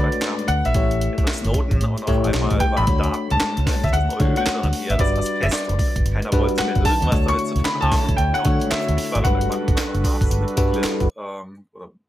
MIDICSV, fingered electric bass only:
0, 0, Header, 1, 3, 480
1, 0, Start_track
1, 0, Key_signature, 2, "major"
1, 0, Tempo, 530973
1, 677, Time_signature, 4, 2, 24, 8
1, 10040, End_track
2, 0, Start_track
2, 0, Title_t, "Fingered electric bass"
2, 0, Program_c, 0, 33
2, 435, Note_on_c, 0, 38, 89
2, 549, Note_off_c, 0, 38, 0
2, 591, Note_on_c, 0, 34, 86
2, 656, Note_off_c, 0, 34, 0
2, 675, Note_on_c, 0, 33, 103
2, 968, Note_off_c, 0, 33, 0
2, 1307, Note_on_c, 0, 31, 95
2, 1374, Note_off_c, 0, 31, 0
2, 1547, Note_on_c, 0, 33, 89
2, 1614, Note_off_c, 0, 33, 0
2, 1638, Note_on_c, 0, 45, 94
2, 1751, Note_off_c, 0, 45, 0
2, 1880, Note_on_c, 0, 45, 89
2, 1992, Note_off_c, 0, 45, 0
2, 2027, Note_on_c, 0, 33, 100
2, 2094, Note_off_c, 0, 33, 0
2, 2114, Note_on_c, 0, 35, 90
2, 2228, Note_off_c, 0, 35, 0
2, 2268, Note_on_c, 0, 33, 84
2, 2335, Note_off_c, 0, 33, 0
2, 2510, Note_on_c, 0, 33, 91
2, 2576, Note_off_c, 0, 33, 0
2, 2596, Note_on_c, 0, 38, 104
2, 2776, Note_off_c, 0, 38, 0
2, 2991, Note_on_c, 0, 37, 82
2, 3057, Note_off_c, 0, 37, 0
2, 3230, Note_on_c, 0, 37, 92
2, 3296, Note_off_c, 0, 37, 0
2, 3467, Note_on_c, 0, 38, 85
2, 3534, Note_off_c, 0, 38, 0
2, 3554, Note_on_c, 0, 38, 95
2, 3668, Note_off_c, 0, 38, 0
2, 3797, Note_on_c, 0, 50, 96
2, 3910, Note_off_c, 0, 50, 0
2, 4186, Note_on_c, 0, 38, 88
2, 4253, Note_off_c, 0, 38, 0
2, 4424, Note_on_c, 0, 32, 92
2, 4492, Note_off_c, 0, 32, 0
2, 4512, Note_on_c, 0, 31, 101
2, 4693, Note_off_c, 0, 31, 0
2, 4903, Note_on_c, 0, 30, 88
2, 4971, Note_off_c, 0, 30, 0
2, 5143, Note_on_c, 0, 30, 96
2, 5212, Note_off_c, 0, 30, 0
2, 5388, Note_on_c, 0, 31, 89
2, 5454, Note_off_c, 0, 31, 0
2, 5469, Note_on_c, 0, 31, 95
2, 5585, Note_off_c, 0, 31, 0
2, 5717, Note_on_c, 0, 43, 92
2, 5830, Note_off_c, 0, 43, 0
2, 6107, Note_on_c, 0, 31, 88
2, 6174, Note_off_c, 0, 31, 0
2, 6344, Note_on_c, 0, 39, 98
2, 6412, Note_off_c, 0, 39, 0
2, 6436, Note_on_c, 0, 38, 110
2, 6616, Note_off_c, 0, 38, 0
2, 6827, Note_on_c, 0, 37, 87
2, 6894, Note_off_c, 0, 37, 0
2, 7069, Note_on_c, 0, 37, 96
2, 7135, Note_off_c, 0, 37, 0
2, 7308, Note_on_c, 0, 38, 96
2, 7375, Note_off_c, 0, 38, 0
2, 7399, Note_on_c, 0, 38, 96
2, 7511, Note_off_c, 0, 38, 0
2, 7641, Note_on_c, 0, 50, 98
2, 7752, Note_off_c, 0, 50, 0
2, 8032, Note_on_c, 0, 38, 85
2, 8097, Note_off_c, 0, 38, 0
2, 8272, Note_on_c, 0, 32, 94
2, 8337, Note_off_c, 0, 32, 0
2, 8359, Note_on_c, 0, 31, 104
2, 8537, Note_off_c, 0, 31, 0
2, 8750, Note_on_c, 0, 30, 87
2, 8816, Note_off_c, 0, 30, 0
2, 8987, Note_on_c, 0, 30, 95
2, 9054, Note_off_c, 0, 30, 0
2, 9229, Note_on_c, 0, 31, 89
2, 9295, Note_off_c, 0, 31, 0
2, 9312, Note_on_c, 0, 31, 95
2, 9427, Note_off_c, 0, 31, 0
2, 9559, Note_on_c, 0, 43, 100
2, 9671, Note_off_c, 0, 43, 0
2, 9950, Note_on_c, 0, 31, 84
2, 10016, Note_off_c, 0, 31, 0
2, 10040, End_track
3, 0, Start_track
3, 0, Title_t, "Muted fingered electric bass strokes"
3, 4035, Note_on_c, 9, 29, 46
3, 4126, Note_off_c, 9, 29, 0
3, 4989, Note_on_c, 9, 29, 45
3, 5079, Note_off_c, 9, 29, 0
3, 5960, Note_on_c, 9, 29, 49
3, 6050, Note_off_c, 9, 29, 0
3, 7876, Note_on_c, 9, 29, 46
3, 7967, Note_off_c, 9, 29, 0
3, 8833, Note_on_c, 9, 29, 49
3, 8923, Note_off_c, 9, 29, 0
3, 9798, Note_on_c, 9, 29, 49
3, 9889, Note_off_c, 9, 29, 0
3, 10040, End_track
0, 0, End_of_file